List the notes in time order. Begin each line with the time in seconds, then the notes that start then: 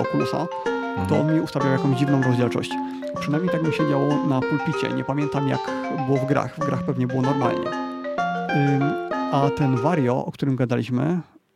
Already playing: C5
0.04 C5
0.20 G4, shaker
0.51 A5
0.66 C4 A#4, shaker
0.83 F5, shaker
0.97 G5
1.14 D#5, shaker
1.28 C5
1.59 F3 A4, shaker
1.77 G4, shaker
1.92 F4
2.08 C5, shaker
2.22 C4, shaker
2.40 F4
2.71 C4
3.02 D5
3.16 F3, shaker
3.34 A#4
3.48 C5
3.64 A4 A#4, shaker
3.79 F4 C5
4.10 C4, shaker
4.42 A#4
4.59 G5, shaker
4.73 G4, shaker
4.91 C5
5.21 G4, shaker
5.36 A4
5.53 G4 A5
5.67 C4 C5, shaker
5.84 F5, shaker
5.98 G5
6.15 D#5, shaker
6.30 C5
6.61 F3, shaker
7.10 C5, shaker
7.24 C4 A4, shaker
7.41 F4 C5
7.66 D#5
7.72 C4, shaker
8.04 D5
8.18 F3 F5, shaker
8.35 A#4, shaker
8.49 C5 G5
8.67 A4, shaker
8.81 F4 F5
9.11 C4 D#5, shaker
9.43 A#4
9.62 G5, shaker
9.76 G4, shaker
9.93 C5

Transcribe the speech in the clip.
Oculusa, mhm. to on mi ustawiał jakąś dziwną rozdzielczość. Przynajmniej tak mi się działo na pulpicie. Nie pamiętam jak było w grach. W grach pewnie było normalnie. A ten Vario, o którym gadaliśmy,